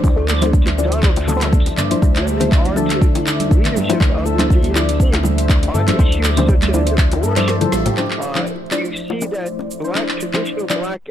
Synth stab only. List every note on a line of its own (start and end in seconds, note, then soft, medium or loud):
0.04 0.24 F3 medium
0.04 0.24 D4 medium
0.04 0.24 E4 medium
0.04 0.24 C5 medium
0.42 0.75 F3 medium
0.42 0.75 D4 medium
0.42 0.75 E4 medium
0.42 0.75 C5 loud
0.78 0.92 F3 loud
0.78 0.92 D4 medium
0.78 0.92 E4 medium
0.78 0.92 D5 loud
1.91 2.01 F3 medium
1.91 2.01 D4 medium
1.91 2.01 E4 medium
1.91 2.01 C5 medium
2.02 2.23 F3 medium
2.02 2.23 D4 medium
2.02 2.23 E4 medium
2.02 2.23 C5 medium
2.40 2.74 F3 medium
2.40 2.74 D4 medium
2.40 2.74 E4 medium
2.40 2.74 C5 loud
2.76 2.90 F3 loud
2.76 2.90 D4 medium
2.76 2.90 E4 medium
2.76 2.90 D5 loud
3.89 3.99 F3 medium
3.89 3.99 D4 medium
3.89 3.99 E4 medium
3.89 3.99 C5 medium
4.01 4.21 F3 medium
4.01 4.21 D4 medium
4.01 4.21 E4 medium
4.01 4.21 C5 medium
4.39 4.72 F3 medium
4.39 4.72 D4 medium
4.39 4.72 E4 medium
4.39 4.72 C5 loud
4.75 4.89 F3 loud
4.75 4.89 D4 medium
4.75 4.89 E4 medium
4.75 4.89 D5 loud
5.88 5.97 F3 medium
5.88 5.97 D4 medium
5.88 5.97 E4 medium
5.88 5.97 C5 medium
5.99 6.19 F3 medium
5.99 6.19 D4 medium
5.99 6.19 E4 medium
5.99 6.19 C5 medium
6.37 6.71 F3 medium
6.37 6.71 D4 medium
6.37 6.71 E4 medium
6.37 6.71 C5 loud
6.73 6.87 F3 loud
6.73 6.87 D4 medium
6.73 6.87 E4 medium
6.73 6.87 D5 loud
7.36 7.58 F3 medium
7.36 7.58 D4 medium
7.36 7.58 E4 medium
7.36 7.58 C5 medium
7.61 7.73 F3 medium
7.61 7.73 D4 medium
7.61 7.73 E4 medium
7.61 7.73 C5 loud
7.97 8.18 F3 medium
7.97 8.18 D4 medium
7.97 8.18 E4 medium
7.97 8.18 C5 medium
8.35 8.69 F3 medium
8.35 8.69 D4 medium
8.35 8.69 E4 medium
8.35 8.69 C5 medium
8.71 8.85 F3 medium
8.71 8.85 D4 medium
8.71 8.85 E4 medium
8.71 8.85 D5 loud
9.84 9.94 F3 medium
9.84 9.94 D4 medium
9.84 9.94 E4 medium
9.84 9.94 C5 medium
9.95 10.16 F3 medium
9.95 10.16 D4 medium
9.95 10.16 E4 medium
9.95 10.16 C5 medium
10.34 10.67 F3 medium
10.34 10.67 D4 medium
10.34 10.67 E4 medium
10.34 10.67 C5 medium
10.70 10.83 F3 medium
10.70 10.83 D4 medium
10.70 10.83 E4 medium
10.70 10.83 D5 loud